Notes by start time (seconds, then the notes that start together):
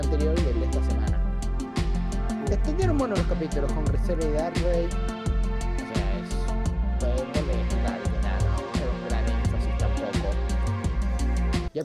Already playing: C4 E4 G4
0.03 C2 G4, closed hi-hat
0.20 G3, closed hi-hat
0.38 C2 C5, kick, snare, clap, closed hi-hat
0.55 E4
0.73 C2 C4, closed hi-hat
0.90 G3, closed hi-hat
1.07 F1 F3 A3 F4, kick, closed hi-hat
1.25 G3
1.42 F1 A3, closed hi-hat
1.60 C4, closed hi-hat
1.77 F1 F4, kick, snare, clap, closed hi-hat
1.95 F3, closed hi-hat
2.12 F1 G3, closed hi-hat
2.30 A3, closed hi-hat
2.47 F1 F3, kick, closed hi-hat
2.64 G3, closed hi-hat
2.82 F1 A3, closed hi-hat, mid tom
2.99 C4, closed hi-hat
3.17 F1 F4, kick, snare, clap, closed hi-hat
3.34 F3
3.52 F1 G3, closed hi-hat
3.69 A3, closed hi-hat
3.86 F1 F3 A4, kick, closed hi-hat, mid tom
4.04 G3
4.21 F1 A3, closed hi-hat
4.39 C4, closed hi-hat
4.56 F1 F4, kick, snare, clap, closed hi-hat
4.74 F3, closed hi-hat
4.91 F1 G3, closed hi-hat
5.09 A3, closed hi-hat
5.26 F1 F3, kick, closed hi-hat
5.43 G3, closed hi-hat
5.61 F1 A3, closed hi-hat
5.78 C4, closed hi-hat
5.96 F1 F4, kick, snare, clap, closed hi-hat
6.13 F3
6.31 F1 G3, closed hi-hat
6.48 A3, closed hi-hat
6.66 A#1 F3 A#3 G4 C5 C#5, kick, closed hi-hat
6.83 G3
7.00 A#1 A#3, closed hi-hat
7.18 C#4, closed hi-hat
7.35 A#1 F4, kick, snare, clap, closed hi-hat
7.53 F3, closed hi-hat
7.70 A#1 G3, closed hi-hat
7.88 A#3, closed hi-hat
8.05 A#1 F3, kick, closed hi-hat
8.23 G3, closed hi-hat
8.40 A#1 A#3, closed hi-hat, mid tom
8.58 C#4, closed hi-hat
8.75 A#1 F4, kick, snare, clap, closed hi-hat
8.92 F3
9.10 A#1 G3, closed hi-hat
9.27 A#3, closed hi-hat
9.45 A#1 F3, kick, closed hi-hat, mid tom
9.62 G3
9.80 A#1 A#3, closed hi-hat, mid tom
9.97 C#4, closed hi-hat
10.14 A#1 F4, kick, snare, clap, closed hi-hat
10.32 F3, closed hi-hat
10.49 A#1 G3, closed hi-hat
10.67 A#3, closed hi-hat, mid tom
10.84 A#1 F3, kick, snare, closed hi-hat
11.02 G3, closed hi-hat
11.19 A#1 C#4, closed hi-hat
11.37 F3, closed hi-hat
11.54 A#1 F4, kick, snare, clap, closed hi-hat